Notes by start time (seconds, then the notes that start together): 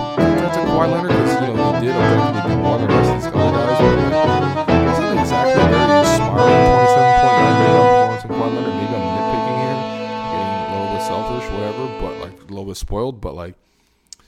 Already playing: D3 D4
0.17 E2 D3 E3 G#3 B3 E4
0.33 F3 F4
0.48 E3 E4
0.62 B1 B2 D3 G#3 B3 D4 E4
0.80 C3 C4
0.95 D3 D4
1.08 A1 A2 C3 A3 B3 C4 E4 A4
1.25 B3 B4
1.40 C3 C4
1.54 E1 E2 C3 D3 A3 B3 C4 D4 E4 A4
1.72 E3 E4
1.86 F3 F4
1.99 A1 A2 C3 E3 A3 B3 C4 E4 A4
2.16 D3 D4
2.32 F3 F4
2.44 E1 E2 C3 E3 A3 B3 C4 E4 A4
2.63 D3 D4
2.67 A1
2.73 G#1 C4
2.77 A1 C3
2.84 A#1
2.89 B1 B2 C#3 D#3 A3 B3 C#4 D#4 F#4 A4
3.07 D#3 D#4
3.22 E3 E4
3.34 F#1 F#2 D#3 A3 B3 D#4 F#4 A4
3.51 C#3 C#4
3.66 D#3 D#4
3.79 B1 B2 D#3 A3 B3 D#4 F#4 A4 B4
3.96 C#3 C#4
4.11 D#3 D#4
4.23 F#1 F#2 D#3 A3 B3 D#4 F#4 A4 B4
4.40 C#3 C#4
4.55 D#3 D#4
4.67 E2 C3 E3 A3 C4 E4 A4
4.85 E3 E4
5.00 G#3 G#4
5.12 E2 C3 E3 A3 C4 E4 A4
5.29 B3 B4
5.44 C4 C5
5.56 E2 D3 E3 G#3 B3 D4 E4 G#4 B4
5.71 D4 D5
5.87 D4 D5
6.01 B1 B2 D3 G#3 B3 D4 E4 G#4 E5
6.18 A3 A4
6.25 G1
6.30 F#1
6.36 G1 B3 B4
6.41 G#1
6.47 A1 C3 E3 A3 B3 C4 E4
7.37 A1 C3 E3 A3 B3 C4 E4
7.60 A1 C3 E3 A3 B3 C4 E4
8.08 B3 B4
8.29 A1 A3 B3 C4 A4 B4